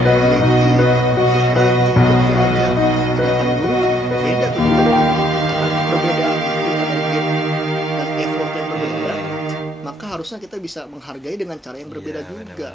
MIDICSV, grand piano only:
0, 0, Header, 1, 2, 480
1, 0, Start_track
1, 0, Tempo, 746269
1, 753, Tempo, 795756
1, 1224, Time_signature, 3, 2, 24, 8
1, 1713, Tempo, 875912
1, 2193, Tempo, 917431
1, 5958, End_track
2, 0, Start_track
2, 0, Title_t, "Grand piano"
2, 0, Program_c, 0, 0
2, 0, Control_c, 0, 64, 127
2, 0, Note_on_c, 0, 35, 46
2, 33, Note_on_c, 0, 71, 39
2, 268, Note_on_c, 0, 63, 30
2, 412, Note_off_c, 0, 71, 0
2, 507, Note_on_c, 0, 71, 36
2, 655, Note_off_c, 0, 63, 0
2, 753, Note_on_c, 0, 66, 32
2, 893, Note_off_c, 0, 71, 0
2, 989, Note_on_c, 0, 71, 37
2, 1129, Note_off_c, 0, 66, 0
2, 1200, Note_off_c, 0, 35, 0
2, 1230, Note_on_c, 0, 35, 45
2, 1237, Control_c, 0, 64, 0
2, 1332, Control_c, 0, 64, 127
2, 1368, Note_off_c, 0, 71, 0
2, 1466, Note_on_c, 0, 66, 35
2, 1716, Note_on_c, 0, 63, 31
2, 1853, Note_off_c, 0, 66, 0
2, 1945, Note_on_c, 0, 71, 29
2, 2095, Note_off_c, 0, 63, 0
2, 2195, Note_on_c, 0, 66, 25
2, 2336, Note_off_c, 0, 71, 0
2, 2439, Note_on_c, 0, 71, 24
2, 2586, Note_off_c, 0, 66, 0
2, 2663, Note_off_c, 0, 35, 0
2, 2682, Note_off_c, 0, 71, 0
2, 2685, Note_on_c, 0, 39, 28
2, 2693, Control_c, 0, 64, 0
2, 2720, Note_on_c, 0, 51, 27
2, 2757, Note_on_c, 0, 65, 27
2, 2793, Note_on_c, 0, 67, 27
2, 2795, Control_c, 0, 64, 127
2, 2831, Note_on_c, 0, 70, 29
2, 2867, Note_on_c, 0, 79, 29
2, 5280, Note_off_c, 0, 39, 0
2, 5315, Note_off_c, 0, 51, 0
2, 5351, Note_off_c, 0, 65, 0
2, 5387, Note_off_c, 0, 67, 0
2, 5426, Note_off_c, 0, 70, 0
2, 5462, Note_off_c, 0, 79, 0
2, 5565, Control_c, 0, 64, 0
2, 5958, End_track
0, 0, End_of_file